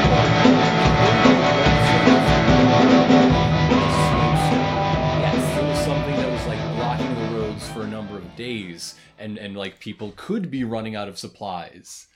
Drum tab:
RD |x-x-x-x-x-x-x-x-|x-x-x-x---------|----------------|----------------|
SD |----o-------o---|----o---oo-oo-oo|----o-------o---|----o-------o---|
FT |----------------|----------------|o-o-o-o-o-o-o-o-|o-o-o-o-o-o-o-o-|
BD |o-------o-------|o-----o-o-------|o-------o-o-----|o-------o-o---o-|

RD |----------------|----------------|
SD |----o-------o---|----o-------o---|
FT |o-o-o-o-o-o-o-o-|o-o-o-o-o-o-o-o-|
BD |--------o-o-----|o-------o-o-----|